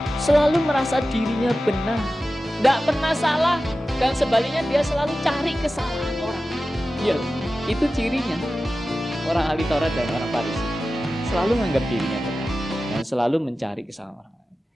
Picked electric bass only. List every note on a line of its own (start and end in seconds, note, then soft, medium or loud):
0.06 0.24 C2 medium
0.30 0.48 C2 medium
0.55 0.73 C2 medium
0.78 0.96 C2 medium
1.02 1.19 C3 medium
1.26 1.44 C2 medium
1.50 1.68 C3 medium
1.73 1.91 C3 medium
1.97 2.19 A1 medium
2.21 2.43 F#1 medium
2.44 2.67 A1 medium
2.69 2.91 A1 medium
2.93 3.37 A1 medium
3.40 3.62 A1 medium
3.64 3.86 B1 medium
3.88 4.10 C2 medium
4.12 4.34 C2 medium
4.36 4.58 C2 medium
4.61 4.82 C2 medium
4.84 5.06 C2 medium
5.07 5.29 C2 medium
5.31 5.53 C2 medium
5.56 5.81 E2 medium
5.79 6.01 F1 medium
6.03 6.25 D2 medium
6.26 6.49 F1 medium
6.51 6.73 F1 medium
6.75 7.18 F1 medium
7.22 7.44 F1 medium
7.46 7.68 F1 medium
7.70 7.92 A#1 medium
7.94 8.16 A#1 medium
8.18 8.40 A#1 medium
8.41 8.63 A#1 medium
8.65 8.87 A#1 medium
8.89 9.11 A#1 medium
9.13 9.35 A#1 medium
9.37 9.59 A#1 medium
9.60 9.83 A1 medium
9.84 10.07 F#1 medium
10.09 10.31 A1 medium
10.32 10.54 A1 medium
10.56 11.00 A1 medium
11.03 11.26 A1 medium
11.28 11.50 B1 medium
11.52 11.74 C2 medium
11.75 11.98 C2 medium
12.00 12.22 C2 medium
12.23 12.46 C2 medium
12.47 12.69 C2 medium
12.71 12.93 C2 medium
12.95 13.03 C2 medium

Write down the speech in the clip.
Selalu merasa dirinya benar. Tidak pernah salah, dan sebaliknya dia selalu cari kesalahan orang lain. Iya loh. Itu cirinya. Orang ahli Taurat dan orang Parisi. Selalu menganggap dirinya benar. Dan selalu mencari kesalahan orang lain.